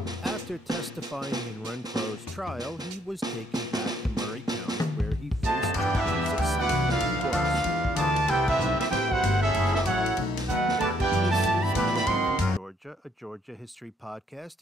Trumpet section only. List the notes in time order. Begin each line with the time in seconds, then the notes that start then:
5.45 F#4 C5 D#5 A5
5.77 E4 B4 D5 G5
5.98 D4 G4 B4 E5
6.29 D4 G4 B4 E5
6.38 E4 B4 D5 G5
6.60 E4 B4 D5 F#5
6.91 D4 A4 B4 F5
7.22 D4 A4 B4 F5
7.33 D4 A4 B4 F5
7.97 F4 B4 D5 A5
8.28 E4 B4 C5 G5
8.48 C4 G4 B4 E5
8.80 C4 G4 B4 E5
8.91 E4 B4 C5 G5
9.11 E4 B4 C5 F#5
9.42 C#4 G#4 A4 E5
9.74 C#4 G#4 A4 E5
9.87 E4 A4 C#5 F#5
10.48 D#4 A4 B4 F#5
10.79 F#4 B4 D5 A5
11.01 E4 B4 D5 G5
11.31 G4 D5 E5 A5
11.63 G4 D5 E5 B5
11.75 G4 D5 E5 B5
11.96 G4 D5 E5 B5
12.07 A#4 D#5 F#5 C6